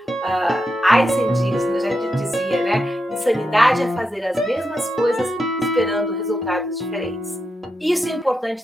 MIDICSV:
0, 0, Header, 1, 2, 480
1, 0, Start_track
1, 0, Tempo, 612870
1, 1180, Time_signature, 4, 2, 24, 8
1, 6438, End_track
2, 0, Start_track
2, 0, Title_t, "Steel-string acoustic guitar"
2, 0, Program_c, 0, 25
2, 0, Note_on_c, 0, 42, 75
2, 63, Note_on_c, 0, 73, 91
2, 179, Note_off_c, 0, 42, 0
2, 214, Note_on_c, 0, 42, 80
2, 386, Note_on_c, 0, 69, 93
2, 521, Note_on_c, 0, 64, 48
2, 660, Note_off_c, 0, 42, 0
2, 704, Note_on_c, 0, 46, 64
2, 844, Note_off_c, 0, 73, 0
2, 853, Note_on_c, 0, 73, 85
2, 863, Note_off_c, 0, 69, 0
2, 997, Note_off_c, 0, 46, 0
2, 1003, Note_on_c, 0, 47, 63
2, 1161, Note_off_c, 0, 64, 0
2, 1185, Note_off_c, 0, 47, 0
2, 1186, Note_on_c, 0, 49, 59
2, 1193, Note_on_c, 0, 61, 41
2, 1200, Note_on_c, 0, 65, 43
2, 1204, Note_on_c, 0, 71, 43
2, 1474, Note_off_c, 0, 71, 0
2, 1483, Note_on_c, 0, 71, 44
2, 1493, Note_off_c, 0, 73, 0
2, 1496, Note_on_c, 0, 76, 80
2, 1627, Note_off_c, 0, 49, 0
2, 1668, Note_on_c, 0, 49, 81
2, 1819, Note_off_c, 0, 76, 0
2, 1825, Note_off_c, 0, 71, 0
2, 1828, Note_on_c, 0, 73, 90
2, 1953, Note_off_c, 0, 65, 0
2, 1962, Note_on_c, 0, 65, 45
2, 1982, Note_on_c, 0, 77, 82
2, 2108, Note_off_c, 0, 49, 0
2, 2141, Note_on_c, 0, 49, 78
2, 2433, Note_off_c, 0, 73, 0
2, 2436, Note_on_c, 0, 71, 43
2, 2584, Note_off_c, 0, 49, 0
2, 2618, Note_on_c, 0, 51, 65
2, 2912, Note_off_c, 0, 51, 0
2, 2915, Note_on_c, 0, 53, 63
2, 3080, Note_off_c, 0, 71, 0
2, 3083, Note_off_c, 0, 65, 0
2, 3086, Note_off_c, 0, 61, 0
2, 3102, Note_off_c, 0, 53, 0
2, 3102, Note_off_c, 0, 77, 0
2, 3102, Note_on_c, 0, 42, 68
2, 3403, Note_on_c, 0, 64, 43
2, 3423, Note_on_c, 0, 76, 90
2, 3545, Note_off_c, 0, 42, 0
2, 3571, Note_on_c, 0, 42, 71
2, 3732, Note_off_c, 0, 76, 0
2, 3735, Note_on_c, 0, 73, 86
2, 3898, Note_off_c, 0, 73, 0
2, 3898, Note_on_c, 0, 69, 87
2, 4019, Note_off_c, 0, 42, 0
2, 4056, Note_on_c, 0, 42, 77
2, 4059, Note_off_c, 0, 64, 0
2, 4060, Note_off_c, 0, 69, 0
2, 4062, Note_on_c, 0, 66, 79
2, 4222, Note_off_c, 0, 66, 0
2, 4227, Note_on_c, 0, 64, 84
2, 4384, Note_off_c, 0, 64, 0
2, 4399, Note_on_c, 0, 64, 93
2, 4502, Note_off_c, 0, 42, 0
2, 4531, Note_on_c, 0, 42, 74
2, 4979, Note_off_c, 0, 42, 0
2, 5024, Note_on_c, 0, 42, 62
2, 5327, Note_on_c, 0, 54, 46
2, 5465, Note_off_c, 0, 42, 0
2, 5509, Note_on_c, 0, 42, 71
2, 5828, Note_off_c, 0, 64, 0
2, 5947, Note_off_c, 0, 42, 0
2, 5978, Note_on_c, 0, 42, 84
2, 6288, Note_on_c, 0, 64, 44
2, 6420, Note_off_c, 0, 42, 0
2, 6438, Note_off_c, 0, 54, 0
2, 6438, Note_off_c, 0, 64, 0
2, 6438, End_track
0, 0, End_of_file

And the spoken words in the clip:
Uh, Einstein diz, já dizia, né? Insanidade é fazer as mesmas coisas esperando resultados diferentes. Isso é importante